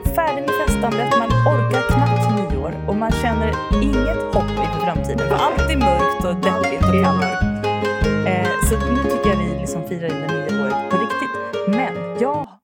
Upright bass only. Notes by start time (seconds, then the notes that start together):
0.05 C#3
0.68 C#3
1.29 A#2
1.89 A#2
2.50 D#2
3.09 D#2
3.71 G#1
4.33 G#1
4.96 C#2
5.57 C#2
6.20 F#2
6.81 F#2
7.41 G#2
8.01 G#2
8.62 C#2
9.24 C#2